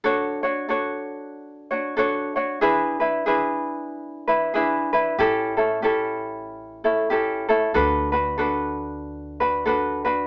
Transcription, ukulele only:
X:1
M:4/4
L:1/8
Q:"Swing" 1/4=94
K:D
V:1 name="Ukulele"
[DFAc] [DFc] [DFAc]3 [DFc] [DFAc] [DFc] | [DE^GB] [DEB] [DEGB]3 [DEB] [DEGB] [DEB] | [CEGA] [CEA] [CEGA]3 [CEA] [CEGA] [CEA] | [DFAB] [DFB] [DFAB]3 [DFB] [DFAB] [DFB] |]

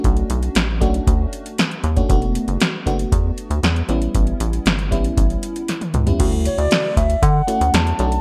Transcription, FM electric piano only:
X:1
M:4/4
L:1/16
Q:1/4=117
K:D
V:1 name="FM electric piano"
[A,CDF]4 z2 [A,CDF]6 z3 [A,CDF] | [A,B,DF]4 z2 [A,B,DF]6 z2 [G,B,CE]2- | [G,B,CE]4 z2 [G,B,CE]6 z3 [G,B,CE] | [C,A,EF]6 z4 [A,CEF]4 [A,CDF]2 |]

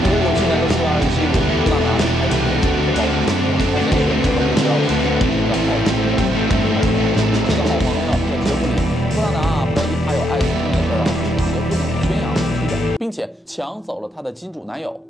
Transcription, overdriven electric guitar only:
X:1
M:4/4
L:1/16
Q:1/4=93
K:Em
V:1 name="Overdriven electric guitar"
[E,G,B,E]2 [E,G,B,E] [G,B,E] [E,G,B,E]2 [E,G,B,E] [G,B,E] [E,G,B,E] [G,B,E]2 [G,B,E] [E,G,B,E]2 [E,G,B,E] [G,B,E] | [D,A,CF]2 [D,A,CF] [A,CF] [D,A,CF]2 [D,A,CF] [A,CF] [D,A,CF] [A,CF]2 [A,CF] [D,A,CF]2 [D,A,CF] [A,CF] | [A,,E,A,CE]2 [E,A,CE] [A,CE] [A,,E,A,CE]2 [E,A,CE] [A,CE] [E,A,CE] [A,CE]2 [A,CE] [A,,E,A,CE]2 [E,A,CE] [A,CE] | [E,G,B,E]16 |
[E,G,B,E]16 |]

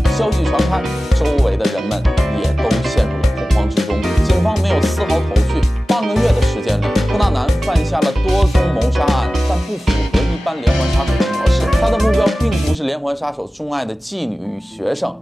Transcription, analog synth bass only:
X:1
M:4/4
L:1/16
Q:1/4=113
K:Aphr
V:1 name="Analog synth bass" clef=bass
^C,,2 C,,2 C,,2 C,,2 =B,,,2 B,,,2 z2 B,,,2 | D,,2 D,,2 C,,2 D,,2 C,,2 C,,2 z D,, F,, _E,, | F,,2 F,,2 _E,,2 E,,2 C,,2 B,,,2 z2 A,,,2- | A,,,2 A,,,2 A,,,2 G,,,2 A,,,2 A,,,2 z A,,, A,,, =B,,, |
^C,,2 C,,2 C,,2 C,,2 z2 A,,,2 A,,,2 z2 | [K:Dm] D,,3 C,, z2 C,,2 A,,,2 C,,2 z D,, D,, E,, |]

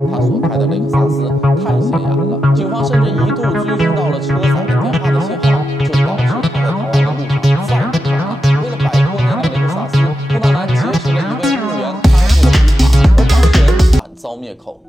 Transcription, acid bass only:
X:1
M:4/4
L:1/16
Q:"Swing 16ths" 1/4=120
K:C#m
V:1 name="Acid bass" clef=bass
G, B,, C E, C, G, C C, D, z C, C, G, B,, C E, | C, G, C C, D, z C, C, G, B,, C C, G, C E, C, | D, z C, C, G, B,, C E, C, G, C C, D, z C, C, | G, B,, C E, C, G, C C, D, z C, C, G, B,, C E, |
C, G, C C, D, z C, C, G, B,, C E, C, G, C C, | D, z C, C, G, B,, C E, C, G, C C G,2 F, G, | C, G, C C, D, z C, C, G, B,, C E, C, G, C C, |]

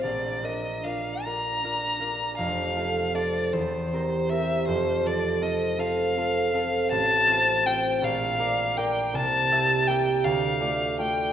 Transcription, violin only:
X:1
M:6/8
L:1/8
Q:3/8=53
K:Fmix
V:1 name="Violin"
d e f b3 | f2 d c2 =e | c d e f3 | [K:F] a2 g f2 g |
a2 g f2 g |]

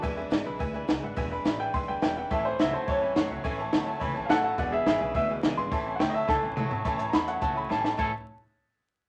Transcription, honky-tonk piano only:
X:1
M:4/4
L:1/8
Q:1/4=211
K:A
V:1 name="Honky-tonk piano"
[Beg] [Beg] [Beg] [Beb] [Beg] [Beg] [Beg] [Bef] | [Beg] [Beb] [Beb] [Beg] [Beg] [Beg] [Beg] [Bef] | [cea] [ceg] [ceg] [cea] [cea] [ceg] [cef] [cef] | [ceg] [cea] [cea] [cea] [ceb] [cea] [cea] [cea] |
[Beg] [Beg] [Beb] [Beg] [Beg] [Beg] [Beg] [Beg] | [cea] [cea] [ceg] [cea] [cea] [cea] [cea] [cea] | [cea] [cea] [cea] [cea] [cef] [ceg] [cea] [cea] | [cea] z6 z |]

